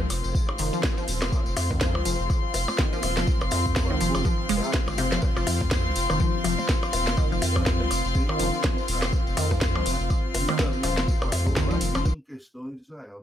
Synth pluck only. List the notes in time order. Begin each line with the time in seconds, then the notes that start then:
0.59 D#3
0.73 F3
0.97 F3
1.71 D#3
1.81 F3
2.05 F3
2.79 D#3
2.93 F3
3.17 F3
3.90 D#3
4.01 F3
4.25 F3
4.49 G#3
4.98 C3
5.12 F3
5.37 F3
6.10 D#3
6.20 F3
6.44 F3
7.18 D#3
7.32 F3
7.56 F3
8.29 D#3
8.39 F3
8.64 F3
9.37 D#3
9.51 F3
9.76 F3
10.49 D#3
10.59 F3
10.83 F3
11.57 D#3
11.71 F3
11.95 F3